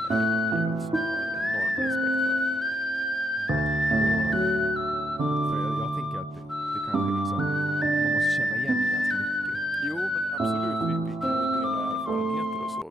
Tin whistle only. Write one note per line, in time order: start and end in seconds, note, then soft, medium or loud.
0.10 0.63 F#6 loud
0.94 1.37 G6 medium
1.35 1.78 A6 medium
1.77 2.63 F#6 medium
2.62 3.50 G6 medium
3.48 4.34 A6 medium
4.33 4.78 F#6 medium
4.76 5.19 E6 medium
5.19 6.19 D6 medium
6.50 6.96 E6 medium
6.95 7.41 D6 medium
7.39 7.83 F#6 medium
7.82 8.66 A6 medium
8.66 9.12 A6 medium
9.11 9.57 F#6 medium
9.55 9.96 G6 medium
9.96 10.39 F#6 medium
10.38 10.96 E6 medium
11.21 11.65 E6 medium
11.64 12.08 D6 medium
12.06 12.82 C6 medium